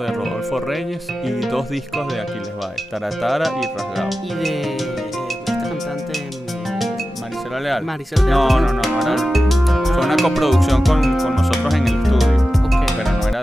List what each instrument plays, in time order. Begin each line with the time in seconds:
0.08 oud A#3, open hi-hat, shaker
0.24 oud F3, claves, shaker
0.41 shaker
0.59 shaker
0.75 open hi-hat, shaker
0.93 open hi-hat, shaker
1.09 oud F3, claves, shaker
1.26 oud G#3, shaker
1.42 oud A#3, open hi-hat, shaker
1.60 shaker
1.76 shaker
1.93 oud F4, claves, shaker
2.10 oud F3, open hi-hat, shaker
2.27 oud F3, shaker
2.44 shaker
2.62 open hi-hat, shaker
2.78 open hi-hat, claves, shaker
2.95 shaker
3.11 oud F3, shaker
3.29 shaker
3.45 oud C4, open hi-hat, shaker
3.62 open hi-hat, claves, shaker
3.78 oud F4, shaker
3.96 oud G3, shaker
4.12 open hi-hat, shaker
4.30 oud F3, shaker
4.45 claves, shaker
4.63 oud D#4, shaker
4.79 oud F3, open hi-hat, shaker
4.97 oud D#4, shaker
5.12 oud F4, shaker
5.30 open hi-hat, claves, shaker
5.47 oud A#3, open hi-hat, shaker
5.64 oud F3, shaker
5.80 shaker
5.98 shaker
6.14 open hi-hat, claves, shaker
6.32 open hi-hat, shaker
6.48 oud F3, shaker
6.65 oud G3, shaker
6.81 oud A#3, open hi-hat, shaker
7.00 claves, shaker
7.16 shaker
7.32 oud F4, shaker
8.16 sub bass F1, duduk G4, kick, open hi-hat, shaker
8.34 shaker
8.49 oud F3, kick, claves, shaker
8.68 shaker
8.83 oud C4, duduk D#4, finger snap, open hi-hat, shaker
9.01 open hi-hat, shaker
9.17 oud F4, shaker
9.35 sub bass C2, oud G#3, claves, shaker
9.51 duduk F4, open hi-hat, shaker
9.68 oud F3, tabla na, shaker
9.84 sub bass F1, tabla tin, shaker
10.02 oud D#4, duduk D#4, shaker
10.18 oud F3, finger snap, open hi-hat, claves, shaker
10.36 oud D#4, open hi-hat, shaker
10.52 sub bass F2, duduk C#4, oud F4, tabla na, tabla tin, shaker
10.70 sub bass G#1, open hi-hat, tabla ge, shaker
10.86 oud A#3, duduk C4, kick, open hi-hat, shaker
11.03 oud F3, claves, shaker
11.19 shaker
11.37 tabla na, tabla ge, shaker
11.53 duduk A#3, finger snap, open hi-hat, shaker
11.71 open hi-hat, tabla ge, shaker
11.87 oud F3, kick, claves, shaker
12.04 sub bass C2, oud G#3, shaker
12.21 oud A#3, duduk C4, open hi-hat, tabla tin, shaker
12.38 tabla na, shaker
12.54 sub bass G#1, kick, tabla na, tabla ge, shaker
12.72 sub bass D#1, oud F4, claves, shaker
12.88 oud F3, finger snap, open hi-hat, shaker
13.06 sub bass F1, oud F3, open hi-hat, tabla na, tabla tin, shaker
13.22 sub bass F1, shaker